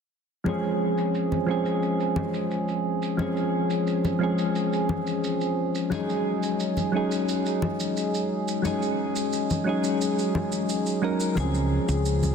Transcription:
0.44 F3 G#3 C4 C#4, high conga, shaker
0.49 G#4
0.64 shaker
0.98 shaker
1.15 shaker
1.32 high conga, shaker
1.46 F3 G#3 C4 C#4
1.51 G#4
1.66 shaker
1.83 shaker
2.00 shaker
2.16 high conga
2.34 shaker
2.51 shaker
2.68 shaker
3.02 shaker
3.17 F3 G#3 C4 C#4, high conga, shaker
3.22 G#4
3.37 shaker
3.70 shaker
3.87 shaker
4.05 high conga, shaker
4.19 F3 G#3 C4 C#4
4.23 G#4
4.38 shaker
4.56 shaker
4.73 shaker
4.89 high conga
5.07 shaker
5.24 shaker
5.41 shaker
5.75 shaker
5.90 F#3 G#3 C#4 D#4, high conga, shaker
5.95 G#4
6.09 shaker
6.43 shaker
6.60 shaker
6.77 high conga, shaker
6.92 F#3 G#3 C#4 D#4
6.96 G#4
7.12 shaker
7.29 shaker
7.46 shaker
7.62 high conga
7.80 shaker
7.97 shaker
8.14 shaker
8.48 shaker
8.62 F#3 G#3 C#4 D#4, high conga, shaker
8.67 G#4
8.82 shaker
9.16 shaker
9.33 shaker
9.50 high conga, shaker
9.64 F#3 G#3 C#4 D#4
9.69 G#4
9.84 shaker
10.02 shaker
10.19 shaker
10.35 high conga
10.52 shaker
10.69 shaker
10.86 shaker
11.02 F#3 G#3 C#4 D#4 A#4
11.20 shaker
11.35 C#2 F3 G#3 C4 C#4, high conga, shaker
11.40 G#4
11.55 shaker
11.89 C#2, shaker
12.06 shaker
12.23 high conga, shaker

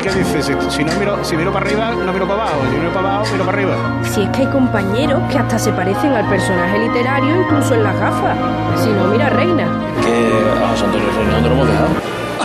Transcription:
0.05 C#2 C#3 F3 A#3 C#4 F4 F5 A#5 F6
0.25 F4
0.40 A#3 C#5 F6
0.58 A#3
0.72 A#3 C#5 F6
0.89 A#3
1.04 A#3 C#5 D#5 F6
1.21 A#4
1.34 C#2 A#3 C#5 F6
1.52 F4
1.67 A#3 C#5 F6
1.84 A#3
1.97 A#3 C5 C#5 F6
2.13 A#3
2.30 A#3 C#5 F6
2.46 A#4
2.59 A#1 A#2 C#4 A#4 F6
2.76 F4
2.91 C#4 C#5 F6
3.08 A#3
3.22 C#4 C#5 F6
3.39 A#3
3.53 C#4 C#5 F6
3.69 A#4
3.83 F2 C#4 A#4 F6
4.00 F4
4.12 C#4 C#5 F#5 F6
4.30 A#3
4.42 C#4 C#5 F5 F6
4.60 A#3
4.73 C#4 C#5 F6
4.89 A#4
5.02 A#1 A#2 D#3 C4 D#4 F#4 F#5 C6 D#6
5.17 D#4
5.30 C4 C5 D#6
5.49 C4
5.61 C4 C5 D#6
5.79 C4
5.93 C4 C5 G#5 D#6
6.10 D#4
6.23 A#1 D#3 C4 A#5 D#6
6.41 C4
6.54 C4 C5 D#6
6.73 C4
6.86 C4 C5 C6 D#6
7.03 C4
7.18 C4 C5 D#6
7.34 D#4 A#5
7.48 A1 A2 D#3 C4 F4 F5 D#6
7.64 D#4
7.77 C4 C5 D#6
7.93 C4
8.08 C4 C5 F#5 D#6
8.23 C4
8.38 C4 C5 D#6
8.54 D#4
8.68 A1 D#3 C4 F5 D#6
8.85 C4
9.00 C4 C5 D#6
9.16 C4
9.30 C4 C5 D#5 D#6
9.49 C4
9.63 C4 C5 D#6
9.81 D#4
9.96 A#1 A#2 F3 C#4 F4 D#5 A#5 C#6
10.12 F4
10.28 F4 C#5 C#6
10.45 A#3
10.60 F4 C#5 C#6
10.76 A#3
10.93 F4 C#5 C#6
11.10 A#4
11.25 D#2 F#3 D#4 F#4 C5 D#6
11.43 F#4
11.59 F#4 A#4 D#5 D#6
11.76 A#3
11.94 F1 F2 F3 D#4 F4 A4 C6 D#6

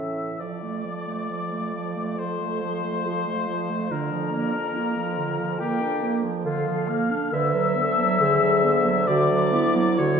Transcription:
Already playing: A2 E3 C#4 E5 E6
0.39 F2 F3 D5 D6
0.63 A3
0.85 F3
1.07 A3
1.30 F3
1.52 A3
1.74 F3
1.96 A3
2.18 F3 A4 C5 C6
2.40 A3
2.62 F3
2.84 A3
3.05 F3 F4
3.27 A3
3.48 F3
3.70 A3
3.90 F2 D3 D4 A#4 A#5
4.11 F3
4.31 A#3
4.53 D4
4.74 A#3 F4
4.95 F3
5.17 D3
5.39 F3
5.59 A#3 G4 A#4 G5
5.81 D4
6.03 A#3
6.23 F3
6.44 D3 F4 A4 F5
6.67 F3
6.88 A#3 F5 F6
7.10 D4
7.32 D2 D3 B4 E5 E6
7.54 F#3
7.76 B3 A4
7.98 F#3
8.20 D3 G#4
8.40 F#3
8.63 B3
8.85 F#3
9.07 D3 F#4 D5 D6
9.30 F#3
9.52 B3 E4
9.75 F#3
9.97 D3 F#4 C#5 C#6

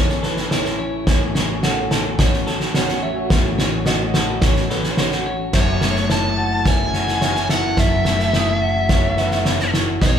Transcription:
Already playing: A1 A2 E3 A3 C#4 E4 A4 C#5
0.09 snare
0.23 A4 B4, snare
0.37 snare
0.51 E4 C#5, snare
0.65 snare
0.79 C#4
1.07 A1 A2 F#3 A3 C#5, kick, snare
1.35 C#4, snare
1.63 F#4 A4, snare
1.91 A4, snare
2.19 C#4 C#5, kick, snare
2.33 snare
2.47 A4, snare
2.60 snare
2.74 F#4 C#5, snare
2.89 snare
3.03 C#4 E5
3.30 A1 A2, kick, snare
3.58 C#4, snare
3.86 F#4 D#5, snare
4.14 A4, snare
4.42 C#4 C#5, kick, snare
4.56 snare
4.70 A4 B4, snare
4.84 snare
4.97 F#4 C#5, snare
5.12 snare
5.26 C#4
5.53 F#1 F#3 C#4 E4 A4 C#5 E5, kick, snare, crash
5.81 A3, snare
5.96 snare
6.10 E4 C#5 A5, snare
6.37 F#4
6.65 C#5 E5 G#5, kick, snare
6.94 F#4, snare
7.08 snare
7.21 C#5 E5, snare
7.35 snare
7.49 E4 E5 F#5, snare
7.77 F#1 F#3 E5, kick, snare
8.05 A3, snare
8.20 snare
8.33 E4 D#6, snare
8.61 F#4
8.89 C#5, kick, snare
9.17 F#4 B4, snare
9.31 snare
9.45 C#5, snare
9.60 snare
9.74 E4, snare
10.00 B1 B3 D#4 C#5 D#5, kick, snare

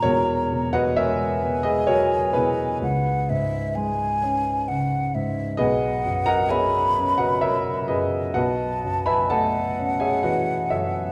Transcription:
Already playing: A#5
0.02 E1 E2 F#4 A#4 C#5
0.52 B2
0.73 F#4 B4 D#5 F#5
0.96 G#3 A#4 C#5 E5 G#5
1.44 B3
1.63 G#4 B4 D#5
1.87 F#3 F#4 A#4 C#5
2.33 B2 E4 G#4 B4
2.82 C#2 F#5
3.30 G#2 E5
3.75 G#3 G#5
4.23 C#4
4.68 C#3 F#5
5.15 G#2 E5
5.57 B1 G#4 B4 D#5 F#5
6.05 F#2
6.26 A#4 D#5 F#5 A#5
6.49 B3 G#4 C#5 E5 G#5 B5
6.97 C#4
7.18 F#4 B4 D#5 F#5
7.41 F#3 A#4 C#5 E5
7.88 F#2 G#4 B4 D#5
8.34 B1 F#4 B4 D#5 F#5 A5
8.84 F#2
9.06 B4 E5 G#5 B5
9.30 A3 A4 D#5 F#5 A5
9.79 C#4
10.00 G#4 C#5 E5 G#5
10.23 E3 F#4 B4 D#5 F#5
10.70 F#2 A4 C#5 E5

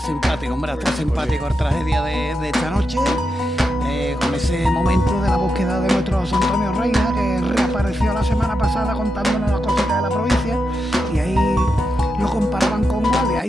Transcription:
Already playing: B1 A#5
0.03 B3, closed hi-hat
0.23 B1, kick, snare, clap
0.45 B3, closed hi-hat
0.66 closed hi-hat
0.86 snare, clap
0.98 cross-stick
1.08 B1, kick, closed hi-hat
1.15 snare, closed hi-hat
1.22 closed hi-hat
1.29 B1 A#5, kick, closed hi-hat
1.34 closed hi-hat
1.40 closed hi-hat
1.45 closed hi-hat
1.50 B1, kick, open hi-hat
1.61 B1, kick
1.71 B1 D#3 B3 B4, kick, closed hi-hat
1.92 B1 G#5, kick, closed hi-hat
2.13 B3, closed hi-hat
2.34 A#1, closed hi-hat
2.54 snare, clap
2.76 B1, kick, closed hi-hat
2.97 B5, closed hi-hat
3.07 snare, clap
3.18 F#2 A#5, closed hi-hat
3.39 B3, closed hi-hat
3.59 B1 B5, kick, snare, clap
3.81 B3, closed hi-hat
4.02 closed hi-hat
4.22 D#2, snare, clap
4.33 B1, cross-stick
4.44 B1, kick, closed hi-hat
4.65 B1 A#5, kick, closed hi-hat
4.86 B1 C#6, kick, open hi-hat
4.96 F#2, kick
5.06 B1 B3, kick, closed hi-hat
5.28 B1 G#5, kick, closed hi-hat
5.49 B3, closed hi-hat
5.70 closed hi-hat
5.90 snare, clap
6.12 B1, kick, closed hi-hat
6.33 B5, snare, closed hi-hat
6.42 snare, clap
6.53 A#5, closed hi-hat
6.75 B3, closed hi-hat
6.95 B1 B5, kick, snare, clap
7.17 B3, closed hi-hat
7.37 closed hi-hat
7.58 snare, clap
7.69 cross-stick
7.79 B1, kick, closed hi-hat
7.86 closed hi-hat
7.93 closed hi-hat
8.00 B1 A#5, kick, closed hi-hat
8.06 closed hi-hat
8.11 closed hi-hat
8.16 closed hi-hat
8.21 B1, kick, open hi-hat
8.32 B1, kick
8.42 B1 D#3 B3 B4, kick, closed hi-hat
8.63 B1 G#5, kick, closed hi-hat
8.84 B3, closed hi-hat
9.05 A#1, closed hi-hat
9.26 snare, clap
9.47 B1, kick, closed hi-hat
9.68 B5, snare, closed hi-hat
9.78 snare, clap
9.89 F#2 A#5, closed hi-hat
10.10 B3, closed hi-hat
10.30 B1 B5, kick, snare, clap
10.52 B3, closed hi-hat
10.73 closed hi-hat
10.93 D#2, snare, clap
11.05 B1, cross-stick
11.15 B1, kick, closed hi-hat
11.36 B1 A#5, kick, closed hi-hat
11.57 B1 C#6, kick, open hi-hat
11.68 F#2, kick
11.78 B1 B3 B4, kick, closed hi-hat
11.99 B1 G#5, kick, closed hi-hat
12.20 B3, closed hi-hat
12.41 closed hi-hat
12.61 snare, clap
12.83 B1, kick, closed hi-hat
13.04 B5, snare, closed hi-hat
13.14 snare, clap
13.25 A#5, closed hi-hat

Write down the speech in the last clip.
simpático, hombre, está simpático la tragedia de, de esta noche. Eh, con ese momento de la búsqueda de nuestro José Antonio Reina, que reapareció la semana pasada contándonos las cositas de la provincia, y ahí lo comparaban con Wally. Ahí